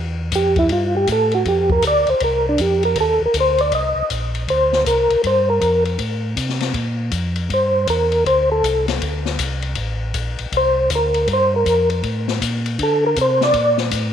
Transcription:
0.00 0.31 E2 medium
0.32 0.69 F2 medium
0.32 0.57 G4 medium
0.32 kick soft
0.32 hi-hat pedal medium
0.32 ride medium
0.56 0.71 E4 medium
0.56 kick soft
0.56 ride soft
0.69 1.07 G2 medium
0.69 0.95 F4 medium
0.69 kick soft
0.69 ride medium
0.96 1.09 G4 medium
1.07 1.45 A2 medium
1.07 kick soft
1.07 hi-hat pedal medium
1.07 ride medium
1.12 1.34 A4 loud
1.31 1.47 F#4 medium
1.31 ride soft
1.45 1.83 F2 medium
1.45 1.71 G4 medium
1.45 kick soft
1.45 ride medium
1.70 1.85 A#4 medium
1.70 kick medium
1.82 2.06 D2 medium
1.82 kick soft
1.82 hi-hat pedal medium
1.82 ride medium
1.87 2.09 D5 medium
2.07 2.15 D2 soft
2.07 2.22 C5 medium
2.07 ride soft
2.20 2.58 C2 medium
2.20 2.46 A#4 medium
2.20 kick soft
2.20 ride medium
2.49 2.61 D4 medium
2.58 2.96 F2 medium
2.58 2.84 G4 medium
2.58 kick soft
2.58 hi-hat pedal soft
2.58 ride medium
2.83 2.98 A#4 loud
2.83 ride soft
2.96 3.19 D#2 medium
2.96 kick soft
2.96 ride medium
3.01 3.22 A4 medium
3.20 3.28 D#2 soft
3.25 3.37 A#4 medium
3.34 3.71 D2 medium
3.34 kick soft
3.34 hi-hat pedal medium
3.34 ride medium
3.40 3.61 C5 medium
3.58 3.73 D5 loud
3.58 ride soft
3.72 3.94 C2 medium
3.72 4.09 D#5 medium
3.72 kick soft
3.72 ride medium
3.95 4.03 C2 soft
4.10 4.47 A#1 loud
4.10 kick soft
4.10 hi-hat pedal soft
4.10 ride medium
4.35 ride soft
4.48 4.85 D2 medium
4.48 4.84 C5 medium
4.48 kick soft
4.48 ride medium
4.73 snare soft
4.85 5.08 C2 medium
4.85 5.22 A#4 medium
4.85 kick soft
4.85 hi-hat pedal medium
4.85 ride medium
5.10 5.17 C2 soft
5.10 ride soft
5.23 5.60 G2 medium
5.23 5.49 C5 loud
5.23 kick soft
5.23 ride medium
5.50 5.84 A#4 loud
5.61 5.98 F2 loud
5.61 kick soft
5.61 hi-hat pedal soft
5.61 ride medium
5.85 ride soft
5.99 6.36 A2 medium
5.99 kick soft
5.99 ride medium
6.37 6.73 C3 medium
6.37 kick soft
6.37 hi-hat pedal medium
6.37 ride medium
6.49 snare soft
6.60 snare soft
6.60 ride soft
6.74 7.11 A#2 medium
6.74 kick soft
6.74 ride medium
7.11 7.49 F2 medium
7.11 kick soft
7.11 hi-hat pedal soft
7.11 ride medium
7.36 ride soft
7.50 7.87 G2 medium
7.50 kick soft
7.50 ride medium
7.54 7.87 C5 medium
7.87 8.24 E2 medium
7.87 8.24 A#4 medium
7.87 kick soft
7.87 hi-hat pedal medium
7.87 ride medium
8.12 ride soft
8.26 8.62 D2 medium
8.26 8.50 C5 loud
8.26 kick soft
8.26 ride medium
8.52 8.86 A4 medium
8.63 9.00 C2 medium
8.63 kick soft
8.63 hi-hat pedal soft
8.63 ride medium
8.88 snare medium
8.88 ride soft
9.02 9.38 D2 medium
9.02 kick soft
9.02 ride medium
9.26 snare soft
9.39 9.76 C2 medium
9.39 kick soft
9.39 hi-hat pedal medium
9.39 ride medium
9.62 ride soft
9.75 10.13 A1 medium
9.75 kick soft
9.75 ride medium
10.14 10.37 A#1 loud
10.14 kick soft
10.14 hi-hat pedal soft
10.14 ride medium
10.38 10.46 A#1 soft
10.38 ride soft
10.52 10.89 C2 medium
10.52 kick soft
10.52 ride medium
10.57 10.90 C5 loud
10.90 11.27 D2 medium
10.90 kick soft
10.90 hi-hat pedal medium
10.90 ride medium
10.95 11.28 A#4 medium
11.14 ride soft
11.27 11.64 G2 medium
11.27 kick soft
11.27 ride medium
11.33 11.54 C5 loud
11.56 11.89 A#4 medium
11.66 12.03 F2 loud
11.66 kick soft
11.66 hi-hat pedal medium
11.66 ride medium
11.90 ride soft
12.03 12.40 A2 medium
12.03 kick soft
12.03 ride medium
12.28 snare soft
12.42 12.78 A#2 medium
12.42 kick soft
12.42 hi-hat pedal medium
12.42 ride medium
12.66 ride medium
12.78 13.16 D3 medium
12.78 kick soft
12.78 ride medium
12.83 13.05 A4 medium
13.06 13.18 A#4 medium
13.16 13.54 C3 medium
13.16 kick soft
13.16 hi-hat pedal medium
13.16 ride medium
13.21 13.43 C5 medium
13.41 13.78 D5 loud
13.41 snare medium
13.54 13.91 A#2 medium
13.54 kick soft
13.54 ride medium
13.78 snare soft
13.91 14.12 A2 loud
13.91 kick soft
13.91 hi-hat pedal medium
13.91 ride medium

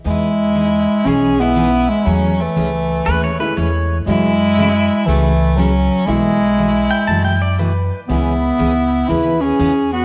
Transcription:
0.04 0.85 E2 medium
0.04 0.27 E3 medium
0.04 1.07 G#3 loud
0.04 0.28 B3 medium
0.04 0.28 D#4 medium
0.04 1.08 E4 medium
0.04 0.28 G#4 medium
0.55 0.67 E3 medium
0.55 0.67 B3 medium
0.55 0.67 D#4 medium
0.55 0.68 G#4 medium
1.05 1.86 B1 medium
1.05 1.28 E3 medium
1.05 1.28 B3 medium
1.05 1.41 C#4 loud
1.05 1.28 D#4 medium
1.05 1.28 G#4 medium
1.05 1.42 G#4 medium
1.39 2.03 E3 medium
1.39 2.03 G#3 medium
1.39 2.03 B3 medium
1.39 1.91 B3 loud
1.39 2.03 E4 medium
1.39 1.90 E4 medium
1.39 2.03 D#5 medium
1.56 1.68 E3 medium
1.56 1.68 B3 medium
1.56 1.68 D#4 medium
1.56 1.68 G#4 medium
1.90 2.08 G#3 medium
1.90 2.08 E4 medium
2.05 2.46 E2 medium
2.05 2.28 E3 medium
2.05 2.43 F#3 medium
2.05 2.28 A3 medium
2.05 2.42 C#4 medium
2.05 2.29 C#4 medium
2.05 2.29 G#4 medium
2.40 3.41 E3 medium
2.40 3.40 A3 medium
2.56 2.99 C#2 medium
2.56 2.68 E3 medium
2.56 2.68 A3 medium
2.56 2.68 C#4 medium
2.56 2.69 G#4 medium
3.06 3.49 D#2 medium
3.06 3.29 E3 medium
3.06 3.29 A3 medium
3.06 3.30 C#4 medium
3.06 3.30 G#4 medium
3.06 3.22 B4 loud
3.24 3.40 C#5 medium
3.39 4.03 E3 medium
3.39 4.03 G#3 medium
3.39 4.03 A3 medium
3.39 4.04 C#4 medium
3.39 4.04 E4 medium
3.39 3.56 B4 medium
3.57 4.00 E2 medium
3.57 3.69 E3 medium
3.57 3.69 A3 medium
3.57 3.69 C#4 medium
3.57 3.69 G#4 medium
3.57 3.97 C#5 medium
4.06 4.87 F#2 medium
4.06 4.29 C#3 medium
4.06 5.47 E3 medium
4.06 4.30 E3 medium
4.06 5.47 F#3 medium
4.06 5.07 G#3 loud
4.06 4.30 A3 medium
4.06 5.47 C#4 medium
4.06 4.30 C#4 medium
4.06 5.47 E4 medium
4.06 5.10 E4 loud
4.06 4.30 F#4 medium
4.57 4.69 C#3 medium
4.57 4.69 E3 medium
4.57 4.69 A3 medium
4.57 4.69 C#4 medium
4.57 4.70 F#4 medium
5.06 5.88 C#2 medium
5.06 5.30 C#3 medium
5.06 5.58 E3 medium
5.06 5.30 E3 medium
5.06 5.30 A3 medium
5.06 5.61 A3 medium
5.06 5.30 C#4 medium
5.06 5.30 F#4 medium
5.57 5.69 C#3 medium
5.57 5.69 E3 medium
5.57 6.08 F#3 medium
5.57 5.69 A3 medium
5.57 5.70 C#4 medium
5.57 6.10 C#4 medium
5.57 5.70 F#4 medium
6.07 6.88 B1 medium
6.07 6.30 B2 medium
6.07 6.37 E3 medium
6.07 6.30 E3 medium
6.07 6.37 F#3 medium
6.07 7.58 G#3 loud
6.07 6.37 A3 medium
6.07 6.31 A3 medium
6.07 6.37 B3 medium
6.07 6.38 E4 medium
6.07 7.59 E4 medium
6.07 6.31 E4 medium
6.07 6.31 F#4 medium
6.58 6.70 B2 medium
6.58 6.70 E3 medium
6.58 6.70 A3 medium
6.58 6.70 E4 medium
6.58 6.70 F#4 medium
6.91 7.07 G5 medium
7.07 7.89 F#2 medium
7.07 7.31 B2 medium
7.07 7.31 E3 medium
7.07 7.31 A3 medium
7.07 7.31 E4 medium
7.07 7.32 F#4 medium
7.07 7.24 A5 medium
7.25 7.41 G5 medium
7.42 7.58 D5 medium
7.58 7.70 B2 medium
7.58 7.71 E3 medium
7.58 7.71 A3 medium
7.58 7.71 E4 medium
7.58 7.71 F#4 medium
7.58 7.99 B4 medium
8.08 8.49 C#2 medium
8.08 9.49 C#3 medium
8.08 8.32 C#3 medium
8.08 8.32 E3 medium
8.08 9.49 G#3 medium
8.08 9.10 B3 medium
8.08 9.49 B3 medium
8.08 8.32 B3 medium
8.08 9.50 C#4 medium
8.08 8.32 C#4 medium
8.08 9.50 E4 medium
8.08 9.11 E4 medium
8.08 8.32 G#4 medium
8.58 9.02 C#2 medium
8.58 8.71 C#3 medium
8.58 8.71 E3 medium
8.58 8.71 B3 medium
8.58 8.71 C#4 medium
8.58 8.71 G#4 medium
9.08 9.52 D#2 medium
9.08 9.32 C#3 medium
9.08 9.32 E3 medium
9.08 9.32 B3 medium
9.08 9.32 C#4 medium
9.08 9.42 E4 medium
9.08 9.32 G#4 medium
9.08 9.43 B4 medium
9.41 9.92 C#4 medium
9.41 9.93 G#4 medium
9.59 10.02 E2 medium
9.59 9.71 C#3 medium
9.59 9.72 E3 medium
9.59 9.72 B3 medium
9.59 9.72 C#4 medium
9.59 9.72 G#4 medium
9.93 10.05 B3 medium
9.93 10.05 F#4 medium

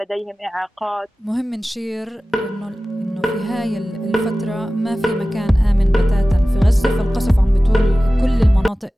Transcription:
1.89 8.68 E3 medium
1.89 5.46 A3 medium
1.89 8.68 G4 medium
1.89 5.46 C#5 medium
2.34 cross-stick medium
3.24 cross-stick medium
4.14 cross-stick loud
5.04 cross-stick loud
5.49 7.28 E1 medium
5.49 8.68 B3 medium
5.49 7.28 D5 medium
5.49 kick loud
5.94 cross-stick loud
6.31 kick medium
6.62 kick loud
6.85 cross-stick loud
7.29 8.65 E1 medium
7.29 8.68 E5 medium
7.29 kick loud
7.75 cross-stick loud
8.42 kick loud

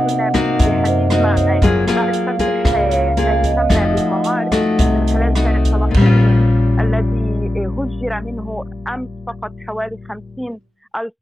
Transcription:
0.00 0.57 C3 soft
0.00 0.30 A#3 soft
0.00 0.30 D#4 soft
0.00 0.30 F#4 medium
0.00 0.63 D#5 medium
0.00 0.56 F#5 medium
0.09 closed hi-hat soft
0.34 1.06 A#3 medium
0.34 1.07 D#4 medium
0.34 1.07 F#4 medium
0.34 kick soft
0.34 cross-stick soft
0.34 closed hi-hat soft
0.59 1.58 F#2 medium
0.59 1.59 C3 soft
0.59 0.86 D#5 medium
0.59 kick medium
0.59 closed hi-hat medium
0.85 1.11 C5 medium
0.85 closed hi-hat soft
1.10 1.60 A#3 medium
1.10 1.60 D#4 medium
1.10 1.60 F#4 medium
1.10 1.37 D#5 medium
1.10 cross-stick soft
1.10 closed hi-hat soft
1.36 1.84 C#5 medium
1.36 kick soft
1.36 closed hi-hat soft
1.62 1.85 F#1 medium
1.62 2.62 F#3 soft
1.62 1.84 A#3 soft
1.62 1.84 F4 medium
1.62 1.84 G#4 medium
1.62 kick medium
1.62 closed hi-hat soft
1.88 2.35 A#3 medium
1.88 2.35 F4 medium
1.88 2.35 G#4 medium
1.88 2.61 F5 medium
1.88 cross-stick medium
1.88 closed hi-hat soft
2.13 closed hi-hat soft
2.39 3.13 A#3 medium
2.39 3.13 F4 medium
2.39 3.13 G#4 medium
2.39 kick soft
2.39 closed hi-hat soft
2.65 3.66 C#2 medium
2.65 3.67 C#3 soft
2.65 2.91 F5 medium
2.65 kick medium
2.65 cross-stick medium
2.65 closed hi-hat soft
2.91 3.17 C#5 medium
2.91 closed hi-hat soft
3.17 3.51 A#3 medium
3.17 3.51 F4 soft
3.17 3.51 G#4 medium
3.17 3.43 F5 medium
3.17 closed hi-hat soft
3.43 3.93 D#5 medium
3.43 kick soft
3.43 closed hi-hat soft
3.69 3.95 F1 medium
3.69 4.76 F3 medium
3.69 4.47 A3 soft
3.69 4.47 D#4 soft
3.69 4.47 F#4 soft
3.69 kick medium
3.69 cross-stick medium
3.69 closed hi-hat medium
3.97 4.75 F#5 soft
3.97 closed hi-hat soft
4.24 closed hi-hat soft
4.51 5.32 A3 medium
4.51 5.32 D#4 medium
4.51 5.32 F#4 medium
4.51 kick soft
4.51 cross-stick medium
4.51 closed hi-hat soft
4.78 5.91 C2 medium
4.78 5.90 C3 soft
4.78 kick medium
4.78 closed hi-hat medium
5.07 closed hi-hat soft
5.35 5.93 A3 soft
5.35 5.93 D#4 soft
5.35 5.93 F#4 medium
5.35 cross-stick soft
5.35 closed hi-hat soft
5.65 kick soft
5.65 closed hi-hat soft
5.91 10.45 A#1 medium
5.91 10.45 A#2 soft
5.91 kick medium
5.91 crash soft
5.97 10.51 G3 medium
6.01 10.55 C#4 medium
6.06 10.60 F4 medium

